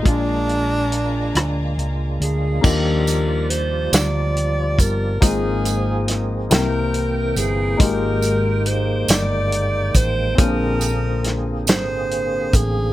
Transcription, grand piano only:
<<
  \new Staff \with { instrumentName = "Grand piano" } { \time 6/8 \key ees \major \tempo 4. = 46 <aes bes d' f' aes'>2. | <bes d' ees' f' g'>2. | <bes c' ees' f' aes'>4. <bes c' e' bes' g''>4. | <bes ees' f' g' aes'>2. |
<c' des' d' f' aes' bes'>2. | }
  \new Staff \with { instrumentName = "Grand piano" } { \clef bass \time 6/8 \key ees \major bes,4. r4. | ees4. r4. | aes,4. c4. | aes,4. r4. |
bes,4. r4. | }
>>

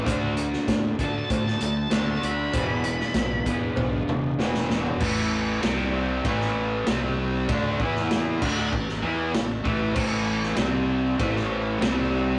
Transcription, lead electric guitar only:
\new Staff \with { instrumentName = "Lead electric guitar" } { \time 4/4 \key e \minor \tempo 4 = 97 r4. a''16 a''16 a''16 a''16 a''16 a''16 a''16 a''16 b''8~ | b''2~ b''8 r4. | \key a \minor r1 | r1 |
r1 | }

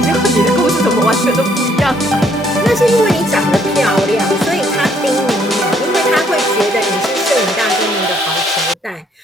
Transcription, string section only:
\new Staff \with { instrumentName = "String section" } { \time 4/4 \key e \minor \tempo 4 = 137 <e, e b g' b'>1 | <g, g d' a'>1~ | <g, g d' a'>1 | <e, e b g' b'>1~ |
<e, e b g' b'>2 r2 | }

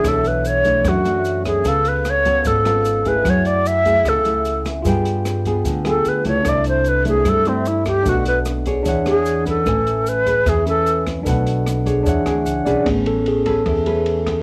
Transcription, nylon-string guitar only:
\new Staff \with { instrumentName = "Nylon-string guitar" } { \time 4/4 \key a \major \tempo 4 = 150 << { <e a d'>4. <e a d'>4 <e a d'>4. | <b eis' a'>4 r8 <b eis' a'>4 <b eis' a'>4 <a e' gis'>8~ | <a e' gis'>4. <a e' gis'>4 <a e'>4. | <b f' aes'>4 r8 <b f' aes'>4 <b f' aes'>4 <a d' e'>8~ |
<a d' e'>4. <a d' e'>4 <a d' e'>4. | <a d' fis'>4 r8 <d' gis' cis''>4 <d' gis' cis''>4 <cis' b'>8~ | <cis' b'>4. <cis' gis' b'>4 <cis' b'>4. | <a d' fis'>4 r8 <d' gis' cis''>4 <d' gis' cis''>4 <cis' gis' b'>8~ |
<cis' gis' b'>4 r8 <cis' gis' b'>4 <cis' gis' b'>4. | } \\ { b,2 fis,2 | cis2 gis,2 | fis2 cis2 | g2 d2 |
c2 g2 | b,2 e2 | a2 e2 | b,2 e2 |
a2 e2 | } >> }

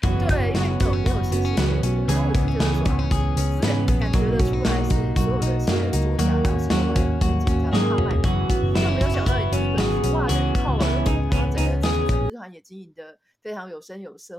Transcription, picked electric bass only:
\new Staff \with { instrumentName = "Picked electric bass" } { \clef bass \time 4/4 \key fis \mixolydian \tempo 4 = 117 fis,,8 fis,,8 fis,,8 fis,,8 fis,,8 fis,,8 cis,8 b,,8 | cis,8 cis,8 cis,8 cis,8 cis,8 cis,8 gis,8 ais,,8 | b,,8 b,,8 b,,8 b,,8 b,,8 b,,8 fis,8 cis,8 | dis,8 dis,8 dis,8 dis,8 dis,8 dis,8 gis,8 e,,8 |
fis,,8 r16 fis,,16 fis,,8 fis,,8 fis,,8 fis,,8 gis,,8 b,,8 | cis,8 r16 cis,16 cis,8 cis,8 cis,8 cis,8 dis,8 ais,,8 | }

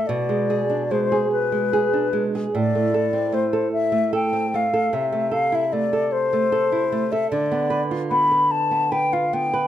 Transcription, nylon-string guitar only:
\new Staff \with { instrumentName = "Nylon-string guitar" } { \time 6/8 \key a \minor \tempo 4. = 50 b,16 gis16 gis'16 d'16 gis16 gis'8 gis16 gis'16 d'16 gis16 gis'16 | a,16 a16 a'16 c'16 a16 a'8 a16 a'16 c'16 a16 a'16 | c16 a16 a'16 e'16 a16 a'8 a16 a'16 e'16 a16 a'16 | d16 b16 b'16 f'16 b16 b'8 b16 b'16 f'16 b16 b'16 | }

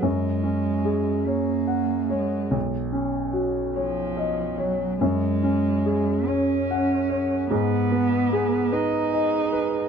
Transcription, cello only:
\new Staff \with { instrumentName = "Cello" } { \clef bass \time 6/8 \key fis \major \tempo 4. = 49 gis4. ais4 gis8 | r4. eis4 fis8 | gis4. cis'4. | b4. dis'4. | }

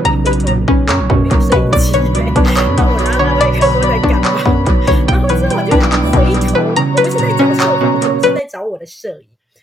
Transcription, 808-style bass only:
\new Staff \with { instrumentName = "808-style bass" } { \clef bass \time 4/4 \key b \minor \tempo 4 = 143 b,,4. b,,8 fis,16 b,,16 fis,8 b,,8 b,8 | b,,4 cis,8 b,,8. fis,16 b,,4.~ | b,,4. b,,8 r8 fis,8 b,,8 b,,8 | b,,4 r8 b,,8. d,16 b,,4 r8 |
r1 | }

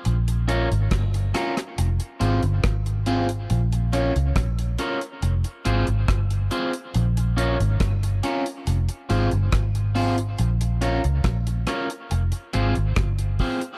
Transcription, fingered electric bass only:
\new Staff \with { instrumentName = "Fingered electric bass" } { \clef bass \time 4/4 \key bes \dorian \tempo 4 = 70 bes,,8. aes,,16 g,,8 r8 f,,16 r16 aes,,16 g,,16 aes,,4 | bes,,8. des,16 bes,,8 r8 f,,16 r16 aes,,16 aes,,16 g,,8 r8 | bes,,8. aes,,16 g,,8 r8 f,,16 r16 aes,,16 g,,16 aes,,4 | bes,,8. des,16 bes,,8 r8 f,,16 r16 aes,,16 aes,,16 g,,8 r8 | }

